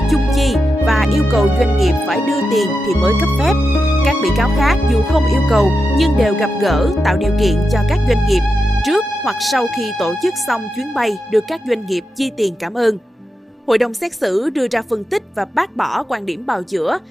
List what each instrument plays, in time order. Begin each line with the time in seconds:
Already playing: grand piano G#3 C#4 D#4
0.01 detuned saw bass G#1, violin section G#5
0.27 grand piano C#4
0.54 detuned saw bass C#2, grand piano D#4
0.81 detuned saw bass C#2, grand piano C#4, violin section D#5
1.08 grand piano G#3
1.34 grand piano C#4, violin section F#5
1.61 grand piano G#4
1.88 grand piano D#4, violin section G#5
2.14 grand piano C#4, violin section A#5
2.41 grand piano G#3, violin section B5
2.68 grand piano C#4
2.94 detuned saw bass C#2, grand piano G#3, violin section C#6
3.42 violin section E6
3.48 grand piano C#4, violin section D#6
3.75 grand piano D#4
4.01 grand piano C#4, violin section C#6
4.28 detuned saw bass G#1, grand piano G#3, violin section B5
4.55 grand piano C#4, violin section G#5
4.82 detuned saw bass C#2, grand piano G#4
5.09 detuned saw bass C#2, grand piano D#4, violin section B5
5.36 grand piano C#4
5.63 grand piano G#3, violin section A#5
5.89 grand piano C#4
6.16 grand piano G#3, violin section G#5
6.70 detuned saw bass B1, grand piano C#4
6.97 detuned saw bass D#2, grand piano D#4
7.24 detuned saw bass G#1, grand piano G#3, violin section G#5